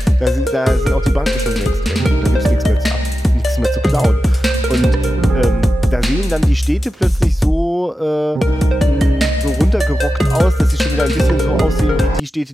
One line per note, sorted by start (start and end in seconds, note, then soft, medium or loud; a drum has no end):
0.00 0.23 D5 medium
0.00 closed hi-hat soft
0.07 0.45 C2 loud
0.07 kick medium
0.07 closed hi-hat medium
0.27 0.43 C5 medium
0.27 closed hi-hat medium
0.47 0.62 A#4 medium
0.47 closed hi-hat medium
0.66 0.86 F1 loud
0.66 0.82 G#4 medium
0.66 kick medium
0.66 open hi-hat medium
0.86 1.06 F1 loud
0.86 1.24 A#4 medium
0.86 kick loud
0.86 closed hi-hat medium
1.06 1.64 F1 loud
1.06 kick medium
1.06 closed hi-hat medium
1.26 1.42 C5 medium
1.26 finger snap medium
1.26 snare loud
1.26 closed hi-hat soft
1.33 closed hi-hat medium
1.39 closed hi-hat medium
1.46 1.62 A#4 medium
1.46 closed hi-hat medium
1.51 closed hi-hat medium
1.56 snare medium
1.56 closed hi-hat medium
1.61 closed hi-hat soft
1.66 1.87 F1 loud
1.66 1.82 G#4 medium
1.66 kick medium
1.66 closed hi-hat medium
1.86 2.05 F2 medium
1.86 snare medium
1.86 closed hi-hat medium
1.96 4.77 C3 medium
1.96 snare medium
1.96 closed hi-hat medium
2.05 2.25 C2 loud
2.05 4.80 G3 medium
2.05 2.34 A#4 loud
2.05 kick loud
2.05 closed hi-hat medium
2.11 4.82 D#4 medium
2.25 2.45 C2 loud
2.25 kick medium
2.25 closed hi-hat medium
2.35 2.43 C5 medium
2.45 2.65 C2 loud
2.45 2.61 D5 medium
2.45 kick loud
2.45 closed hi-hat medium
2.65 3.23 C2 loud
2.65 2.81 D#5 medium
2.65 kick medium
2.65 closed hi-hat medium
2.85 3.41 D#5 medium
2.85 finger snap loud
2.85 snare loud
2.85 closed hi-hat medium
3.05 closed hi-hat medium
3.12 closed hi-hat medium
3.18 closed hi-hat soft
3.25 3.82 C2 loud
3.25 kick medium
3.25 closed hi-hat medium
3.45 3.60 D5 medium
3.45 closed hi-hat medium
3.65 3.80 C5 medium
3.65 closed hi-hat medium
3.84 4.04 C3 loud
3.84 4.00 G#4 medium
3.84 kick medium
3.84 closed hi-hat soft
3.89 closed hi-hat medium
3.94 closed hi-hat medium
3.99 closed hi-hat medium
4.04 4.23 C2 loud
4.04 4.42 A#4 medium
4.04 kick loud
4.04 closed hi-hat medium
4.24 4.82 C2 loud
4.24 kick medium
4.24 closed hi-hat medium
4.34 closed hi-hat medium
4.44 4.60 C5 medium
4.44 finger snap loud
4.44 snare loud
4.44 closed hi-hat medium
4.54 closed hi-hat medium
4.64 4.80 A#4 medium
4.64 closed hi-hat medium
4.71 snare medium
4.71 closed hi-hat medium
4.77 5.22 C3 medium
4.77 closed hi-hat medium
4.84 5.05 C2 loud
4.84 5.24 G3 soft
4.84 5.25 D4 medium
4.84 5.00 C5 medium
4.84 kick loud
4.84 closed hi-hat medium
4.94 cross-stick medium
5.04 5.15 A#1 loud
5.04 5.20 A#4 medium
5.04 closed hi-hat medium
5.14 5.23 C2 loud
5.14 8.35 F3 medium
5.24 5.43 F1 loud
5.24 8.38 C4 medium
5.24 kick loud
5.24 closed hi-hat medium
5.30 8.40 G#4 medium
5.43 5.63 F1 loud
5.43 kick medium
5.43 closed hi-hat medium
5.63 5.82 F1 loud
5.63 kick loud
5.63 closed hi-hat medium
5.83 6.41 F1 loud
5.83 kick medium
5.83 closed hi-hat medium
6.03 finger snap medium
6.03 snare loud
6.03 closed hi-hat medium
6.23 closed hi-hat medium
6.30 closed hi-hat medium
6.36 closed hi-hat soft
6.43 6.81 C2 loud
6.43 kick loud
6.43 closed hi-hat medium
6.63 closed hi-hat medium
6.83 closed hi-hat medium
7.02 7.22 F1 loud
7.02 kick medium
7.02 open hi-hat medium
7.22 7.41 F1 loud
7.22 kick loud
7.22 closed hi-hat medium
7.42 7.61 F1 loud
7.42 kick medium
7.42 closed hi-hat medium
8.35 11.12 C3 medium
8.41 8.61 C2 loud
8.41 11.15 G3 medium
8.41 8.70 A#4 loud
8.41 kick loud
8.41 closed hi-hat medium
8.47 11.18 D#4 medium
8.61 8.80 C2 loud
8.61 kick medium
8.61 closed hi-hat medium
8.71 8.79 C5 medium
8.81 9.00 C2 loud
8.81 8.97 D5 medium
8.81 kick loud
8.81 closed hi-hat medium
9.01 9.58 C2 loud
9.01 9.17 D#5 medium
9.01 kick medium
9.01 closed hi-hat medium
9.21 9.77 D#5 medium
9.21 finger snap loud
9.21 snare loud
9.21 closed hi-hat medium
9.41 closed hi-hat medium
9.47 closed hi-hat medium
9.54 closed hi-hat soft
9.61 10.18 C2 loud
9.61 kick loud
9.61 closed hi-hat medium
9.80 9.96 D5 medium
9.80 closed hi-hat medium
10.00 10.16 C5 medium
10.00 closed hi-hat medium
10.20 10.39 C3 loud
10.20 10.36 G#4 medium
10.20 kick medium
10.20 closed hi-hat soft
10.25 closed hi-hat medium
10.30 closed hi-hat medium
10.35 closed hi-hat medium
10.40 10.59 C2 loud
10.40 10.77 A#4 medium
10.40 kick loud
10.40 closed hi-hat medium
10.60 11.17 C2 loud
10.60 kick medium
10.60 closed hi-hat medium
10.70 closed hi-hat medium
10.80 10.96 C5 medium
10.80 finger snap medium
10.80 snare loud
10.80 closed hi-hat medium
10.90 closed hi-hat medium
11.00 11.15 A#4 medium
11.00 closed hi-hat medium
11.06 snare medium
11.06 closed hi-hat medium
11.13 11.58 C3 medium
11.13 closed hi-hat medium
11.20 11.41 C2 loud
11.20 11.59 G3 soft
11.20 11.61 D4 medium
11.20 11.35 C5 medium
11.20 kick loud
11.20 closed hi-hat medium
11.30 cross-stick medium
11.39 11.51 A#1 loud
11.39 11.55 A#4 medium
11.39 closed hi-hat medium
11.50 11.59 C2 loud
11.50 12.20 F3 medium
11.59 11.79 F1 loud
11.59 12.20 C4 medium
11.59 11.87 G#4 loud
11.59 kick loud
11.59 closed hi-hat medium
11.59 riser medium
11.65 12.20 G#4 medium
11.79 11.98 F1 loud
11.79 kick medium
11.79 closed hi-hat medium
11.89 11.97 A#4 medium
11.99 12.18 F1 loud
11.99 12.15 C5 medium
11.99 kick loud
11.99 closed hi-hat medium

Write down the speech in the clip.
da, da sind auch die Banken schon längst weg und da gibt's nichts mehr zu ab, nichts mehr zu klauen. Und ähm, da sehen dann die Städte plötzlich so äh, mh, so runtergerockt aus, dass sie schon wieder ein bisschen so aussehen wie die Städte,